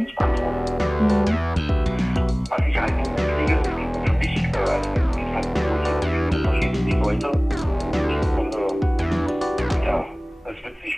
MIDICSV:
0, 0, Header, 1, 6, 480
1, 0, Start_track
1, 0, Key_signature, 1, "minor"
1, 0, Tempo, 594059
1, 166, Time_signature, 4, 2, 24, 8
1, 8720, End_track
2, 0, Start_track
2, 0, Title_t, "Tine electric piano"
2, 0, Program_c, 0, 4
2, 164, Note_on_c, 0, 71, 88
2, 165, Note_on_c, 0, 66, 101
2, 165, Note_on_c, 0, 67, 92
2, 165, Note_on_c, 0, 74, 114
2, 604, Note_off_c, 0, 66, 0
2, 604, Note_off_c, 0, 67, 0
2, 604, Note_off_c, 0, 71, 0
2, 604, Note_off_c, 0, 74, 0
2, 644, Note_on_c, 0, 74, 91
2, 645, Note_on_c, 0, 66, 80
2, 645, Note_on_c, 0, 67, 75
2, 645, Note_on_c, 0, 71, 79
2, 860, Note_off_c, 0, 66, 0
2, 860, Note_off_c, 0, 71, 0
2, 860, Note_off_c, 0, 74, 0
2, 861, Note_off_c, 0, 67, 0
2, 885, Note_on_c, 0, 66, 89
2, 885, Note_on_c, 0, 67, 85
2, 886, Note_on_c, 0, 71, 83
2, 886, Note_on_c, 0, 74, 96
2, 1025, Note_off_c, 0, 66, 0
2, 1026, Note_off_c, 0, 67, 0
2, 1026, Note_off_c, 0, 71, 0
2, 1026, Note_off_c, 0, 74, 0
2, 1366, Note_on_c, 0, 66, 93
2, 1366, Note_on_c, 0, 67, 87
2, 1366, Note_on_c, 0, 71, 90
2, 1367, Note_on_c, 0, 76, 108
2, 1570, Note_off_c, 0, 66, 0
2, 1570, Note_off_c, 0, 67, 0
2, 1570, Note_off_c, 0, 71, 0
2, 1570, Note_off_c, 0, 76, 0
2, 1743, Note_on_c, 0, 66, 90
2, 1743, Note_on_c, 0, 67, 82
2, 1743, Note_on_c, 0, 71, 86
2, 1743, Note_on_c, 0, 76, 103
2, 1850, Note_off_c, 0, 66, 0
2, 1850, Note_off_c, 0, 67, 0
2, 1850, Note_off_c, 0, 71, 0
2, 1850, Note_off_c, 0, 76, 0
2, 2567, Note_on_c, 0, 66, 77
2, 2567, Note_on_c, 0, 67, 68
2, 2567, Note_on_c, 0, 71, 66
2, 2567, Note_on_c, 0, 74, 79
2, 2781, Note_off_c, 0, 67, 0
2, 2782, Note_off_c, 0, 66, 0
2, 2782, Note_off_c, 0, 71, 0
2, 2782, Note_off_c, 0, 74, 0
2, 2806, Note_on_c, 0, 66, 75
2, 2806, Note_on_c, 0, 67, 73
2, 2806, Note_on_c, 0, 78, 86
2, 2807, Note_on_c, 0, 71, 70
2, 3010, Note_off_c, 0, 66, 0
2, 3010, Note_off_c, 0, 67, 0
2, 3010, Note_off_c, 0, 71, 0
2, 3010, Note_off_c, 0, 78, 0
2, 4486, Note_on_c, 0, 71, 77
2, 4487, Note_on_c, 0, 66, 86
2, 4487, Note_on_c, 0, 67, 81
2, 4487, Note_on_c, 0, 74, 93
2, 4701, Note_off_c, 0, 66, 0
2, 4701, Note_off_c, 0, 67, 0
2, 4701, Note_off_c, 0, 71, 0
2, 4702, Note_off_c, 0, 74, 0
2, 4727, Note_on_c, 0, 66, 92
2, 4728, Note_on_c, 0, 67, 85
2, 4728, Note_on_c, 0, 71, 86
2, 4728, Note_on_c, 0, 74, 102
2, 4866, Note_off_c, 0, 66, 0
2, 4867, Note_off_c, 0, 67, 0
2, 4867, Note_off_c, 0, 71, 0
2, 4867, Note_off_c, 0, 74, 0
2, 5206, Note_on_c, 0, 66, 100
2, 5206, Note_on_c, 0, 67, 93
2, 5206, Note_on_c, 0, 76, 109
2, 5207, Note_on_c, 0, 71, 91
2, 5409, Note_off_c, 0, 76, 0
2, 5410, Note_off_c, 0, 66, 0
2, 5410, Note_off_c, 0, 67, 0
2, 5410, Note_off_c, 0, 71, 0
2, 5584, Note_on_c, 0, 66, 88
2, 5584, Note_on_c, 0, 67, 80
2, 5584, Note_on_c, 0, 71, 79
2, 5584, Note_on_c, 0, 76, 95
2, 5691, Note_off_c, 0, 66, 0
2, 5691, Note_off_c, 0, 67, 0
2, 5691, Note_off_c, 0, 71, 0
2, 5691, Note_off_c, 0, 76, 0
2, 6407, Note_on_c, 0, 74, 81
2, 6408, Note_on_c, 0, 66, 78
2, 6408, Note_on_c, 0, 67, 69
2, 6408, Note_on_c, 0, 71, 72
2, 6622, Note_off_c, 0, 66, 0
2, 6622, Note_off_c, 0, 67, 0
2, 6622, Note_off_c, 0, 71, 0
2, 6622, Note_off_c, 0, 74, 0
2, 6647, Note_on_c, 0, 67, 76
2, 6647, Note_on_c, 0, 71, 73
2, 6647, Note_on_c, 0, 78, 88
2, 6648, Note_on_c, 0, 66, 80
2, 6850, Note_off_c, 0, 66, 0
2, 6850, Note_off_c, 0, 67, 0
2, 6850, Note_off_c, 0, 71, 0
2, 6850, Note_off_c, 0, 78, 0
2, 7125, Note_on_c, 0, 66, 82
2, 7125, Note_on_c, 0, 71, 77
2, 7126, Note_on_c, 0, 67, 75
2, 7126, Note_on_c, 0, 78, 95
2, 7265, Note_off_c, 0, 66, 0
2, 7265, Note_off_c, 0, 67, 0
2, 7265, Note_off_c, 0, 71, 0
2, 7266, Note_off_c, 0, 78, 0
2, 7502, Note_on_c, 0, 71, 72
2, 7502, Note_on_c, 0, 74, 84
2, 7503, Note_on_c, 0, 66, 79
2, 7503, Note_on_c, 0, 67, 72
2, 7590, Note_off_c, 0, 66, 0
2, 7590, Note_off_c, 0, 67, 0
2, 7590, Note_off_c, 0, 71, 0
2, 7590, Note_off_c, 0, 74, 0
2, 7605, Note_on_c, 0, 66, 90
2, 7605, Note_on_c, 0, 67, 85
2, 7605, Note_on_c, 0, 71, 81
2, 7605, Note_on_c, 0, 74, 98
2, 7745, Note_off_c, 0, 66, 0
2, 7745, Note_off_c, 0, 67, 0
2, 7745, Note_off_c, 0, 71, 0
2, 7745, Note_off_c, 0, 74, 0
2, 7845, Note_on_c, 0, 66, 89
2, 7845, Note_on_c, 0, 74, 92
2, 7846, Note_on_c, 0, 67, 77
2, 7846, Note_on_c, 0, 71, 81
2, 8030, Note_off_c, 0, 66, 0
2, 8030, Note_off_c, 0, 67, 0
2, 8030, Note_off_c, 0, 74, 0
2, 8031, Note_off_c, 0, 71, 0
2, 8720, End_track
3, 0, Start_track
3, 0, Title_t, "Analog synth pad"
3, 0, Program_c, 1, 89
3, 4003, Note_on_c, 1, 64, 72
3, 4004, Note_on_c, 1, 67, 93
3, 4005, Note_on_c, 1, 62, 86
3, 7812, Note_off_c, 1, 64, 0
3, 7813, Note_off_c, 1, 62, 0
3, 7813, Note_off_c, 1, 67, 0
3, 8720, End_track
4, 0, Start_track
4, 0, Title_t, "Analog synth bass"
4, 0, Program_c, 2, 38
4, 167, Note_on_c, 2, 28, 99
4, 630, Note_off_c, 2, 28, 0
4, 647, Note_on_c, 2, 38, 91
4, 1001, Note_off_c, 2, 38, 0
4, 1023, Note_on_c, 2, 40, 104
4, 1241, Note_off_c, 2, 40, 0
4, 2222, Note_on_c, 2, 28, 101
4, 2549, Note_off_c, 2, 28, 0
4, 2567, Note_on_c, 2, 38, 98
4, 2921, Note_off_c, 2, 38, 0
4, 2944, Note_on_c, 2, 28, 100
4, 3270, Note_off_c, 2, 28, 0
4, 3664, Note_on_c, 2, 31, 94
4, 3990, Note_off_c, 2, 31, 0
4, 4008, Note_on_c, 2, 28, 100
4, 4470, Note_off_c, 2, 28, 0
4, 4487, Note_on_c, 2, 38, 93
4, 4841, Note_off_c, 2, 38, 0
4, 4864, Note_on_c, 2, 40, 105
4, 5081, Note_off_c, 2, 40, 0
4, 6064, Note_on_c, 2, 28, 103
4, 6390, Note_off_c, 2, 28, 0
4, 6410, Note_on_c, 2, 38, 93
4, 6763, Note_off_c, 2, 38, 0
4, 7264, Note_on_c, 2, 40, 95
4, 7482, Note_off_c, 2, 40, 0
4, 7743, Note_on_c, 2, 35, 102
4, 7830, Note_off_c, 2, 35, 0
4, 7847, Note_on_c, 2, 28, 105
4, 8070, Note_off_c, 2, 28, 0
4, 8720, End_track
5, 0, Start_track
5, 0, Title_t, "Slap bass"
5, 0, Program_c, 3, 36
5, 1261, Note_on_c, 3, 38, 105
5, 1480, Note_off_c, 3, 38, 0
5, 1500, Note_on_c, 3, 35, 97
5, 1959, Note_off_c, 3, 35, 0
5, 3285, Note_on_c, 3, 28, 99
5, 3640, Note_off_c, 3, 28, 0
5, 5101, Note_on_c, 3, 38, 109
5, 5320, Note_off_c, 3, 38, 0
5, 5344, Note_on_c, 3, 35, 100
5, 5801, Note_off_c, 3, 35, 0
5, 8720, End_track
6, 0, Start_track
6, 0, Title_t, "Drums"
6, 165, Note_on_c, 9, 36, 123
6, 246, Note_off_c, 9, 36, 0
6, 300, Note_on_c, 9, 42, 52
6, 381, Note_off_c, 9, 42, 0
6, 543, Note_on_c, 9, 42, 74
6, 624, Note_off_c, 9, 42, 0
6, 645, Note_on_c, 9, 38, 114
6, 726, Note_off_c, 9, 38, 0
6, 886, Note_on_c, 9, 37, 59
6, 886, Note_on_c, 9, 46, 63
6, 966, Note_off_c, 9, 37, 0
6, 966, Note_off_c, 9, 46, 0
6, 1023, Note_on_c, 9, 42, 71
6, 1104, Note_off_c, 9, 42, 0
6, 1263, Note_on_c, 9, 42, 42
6, 1344, Note_off_c, 9, 42, 0
6, 1366, Note_on_c, 9, 36, 114
6, 1447, Note_off_c, 9, 36, 0
6, 1503, Note_on_c, 9, 42, 72
6, 1583, Note_off_c, 9, 42, 0
6, 1605, Note_on_c, 9, 38, 115
6, 1685, Note_off_c, 9, 38, 0
6, 1742, Note_on_c, 9, 37, 39
6, 1742, Note_on_c, 9, 42, 57
6, 1743, Note_on_c, 9, 36, 112
6, 1823, Note_off_c, 9, 37, 0
6, 1823, Note_off_c, 9, 42, 0
6, 1824, Note_off_c, 9, 36, 0
6, 1847, Note_on_c, 9, 46, 68
6, 1928, Note_off_c, 9, 46, 0
6, 1984, Note_on_c, 9, 42, 74
6, 2065, Note_off_c, 9, 42, 0
6, 2086, Note_on_c, 9, 36, 124
6, 2167, Note_off_c, 9, 36, 0
6, 2326, Note_on_c, 9, 36, 68
6, 2326, Note_on_c, 9, 42, 60
6, 2407, Note_off_c, 9, 36, 0
6, 2407, Note_off_c, 9, 42, 0
6, 2463, Note_on_c, 9, 37, 42
6, 2463, Note_on_c, 9, 42, 73
6, 2544, Note_off_c, 9, 37, 0
6, 2544, Note_off_c, 9, 42, 0
6, 2565, Note_on_c, 9, 38, 124
6, 2646, Note_off_c, 9, 38, 0
6, 2806, Note_on_c, 9, 36, 118
6, 2808, Note_on_c, 9, 46, 63
6, 2887, Note_off_c, 9, 36, 0
6, 2889, Note_off_c, 9, 46, 0
6, 2944, Note_on_c, 9, 42, 70
6, 3024, Note_off_c, 9, 42, 0
6, 3184, Note_on_c, 9, 42, 39
6, 3265, Note_off_c, 9, 42, 0
6, 3286, Note_on_c, 9, 36, 120
6, 3289, Note_on_c, 9, 37, 40
6, 3367, Note_off_c, 9, 36, 0
6, 3370, Note_off_c, 9, 37, 0
6, 3423, Note_on_c, 9, 42, 71
6, 3504, Note_off_c, 9, 42, 0
6, 3525, Note_on_c, 9, 38, 122
6, 3606, Note_off_c, 9, 38, 0
6, 3664, Note_on_c, 9, 42, 55
6, 3745, Note_off_c, 9, 42, 0
6, 3768, Note_on_c, 9, 46, 66
6, 3849, Note_off_c, 9, 46, 0
6, 3906, Note_on_c, 9, 42, 74
6, 3987, Note_off_c, 9, 42, 0
6, 4006, Note_on_c, 9, 36, 127
6, 4087, Note_off_c, 9, 36, 0
6, 4145, Note_on_c, 9, 42, 55
6, 4226, Note_off_c, 9, 42, 0
6, 4386, Note_on_c, 9, 37, 42
6, 4386, Note_on_c, 9, 42, 75
6, 4467, Note_off_c, 9, 37, 0
6, 4467, Note_off_c, 9, 42, 0
6, 4487, Note_on_c, 9, 38, 123
6, 4568, Note_off_c, 9, 38, 0
6, 4728, Note_on_c, 9, 37, 53
6, 4728, Note_on_c, 9, 46, 62
6, 4809, Note_off_c, 9, 37, 0
6, 4809, Note_off_c, 9, 46, 0
6, 4864, Note_on_c, 9, 42, 69
6, 4944, Note_off_c, 9, 42, 0
6, 5104, Note_on_c, 9, 42, 40
6, 5185, Note_off_c, 9, 42, 0
6, 5207, Note_on_c, 9, 36, 119
6, 5287, Note_off_c, 9, 36, 0
6, 5345, Note_on_c, 9, 42, 70
6, 5426, Note_off_c, 9, 42, 0
6, 5448, Note_on_c, 9, 38, 127
6, 5528, Note_off_c, 9, 38, 0
6, 5583, Note_on_c, 9, 36, 117
6, 5586, Note_on_c, 9, 37, 37
6, 5586, Note_on_c, 9, 42, 54
6, 5664, Note_off_c, 9, 36, 0
6, 5666, Note_off_c, 9, 37, 0
6, 5666, Note_off_c, 9, 42, 0
6, 5689, Note_on_c, 9, 46, 64
6, 5770, Note_off_c, 9, 46, 0
6, 5825, Note_on_c, 9, 42, 68
6, 5906, Note_off_c, 9, 42, 0
6, 5927, Note_on_c, 9, 36, 127
6, 6008, Note_off_c, 9, 36, 0
6, 6065, Note_on_c, 9, 42, 25
6, 6081, Note_off_c, 9, 42, 0
6, 6081, Note_on_c, 9, 42, 28
6, 6088, Note_off_c, 9, 42, 0
6, 6088, Note_on_c, 9, 42, 33
6, 6118, Note_off_c, 9, 42, 0
6, 6118, Note_on_c, 9, 42, 38
6, 6134, Note_off_c, 9, 42, 0
6, 6134, Note_on_c, 9, 42, 40
6, 6152, Note_off_c, 9, 42, 0
6, 6152, Note_on_c, 9, 42, 47
6, 6167, Note_on_c, 9, 36, 66
6, 6233, Note_off_c, 9, 42, 0
6, 6248, Note_off_c, 9, 36, 0
6, 6306, Note_on_c, 9, 37, 40
6, 6306, Note_on_c, 9, 42, 68
6, 6387, Note_off_c, 9, 37, 0
6, 6387, Note_off_c, 9, 42, 0
6, 6409, Note_on_c, 9, 38, 120
6, 6490, Note_off_c, 9, 38, 0
6, 6646, Note_on_c, 9, 36, 123
6, 6649, Note_on_c, 9, 46, 66
6, 6727, Note_off_c, 9, 36, 0
6, 6730, Note_off_c, 9, 46, 0
6, 6888, Note_on_c, 9, 42, 70
6, 6969, Note_off_c, 9, 42, 0
6, 7024, Note_on_c, 9, 42, 39
6, 7105, Note_off_c, 9, 42, 0
6, 7127, Note_on_c, 9, 36, 115
6, 7128, Note_on_c, 9, 37, 39
6, 7208, Note_off_c, 9, 36, 0
6, 7208, Note_off_c, 9, 37, 0
6, 7263, Note_on_c, 9, 42, 65
6, 7344, Note_off_c, 9, 42, 0
6, 7367, Note_on_c, 9, 38, 126
6, 7447, Note_off_c, 9, 38, 0
6, 7503, Note_on_c, 9, 42, 56
6, 7584, Note_off_c, 9, 42, 0
6, 7608, Note_on_c, 9, 46, 67
6, 7688, Note_off_c, 9, 46, 0
6, 7743, Note_on_c, 9, 42, 68
6, 7824, Note_off_c, 9, 42, 0
6, 7846, Note_on_c, 9, 36, 115
6, 7847, Note_on_c, 9, 39, 97
6, 7927, Note_off_c, 9, 36, 0
6, 7928, Note_off_c, 9, 39, 0
6, 8720, End_track
0, 0, End_of_file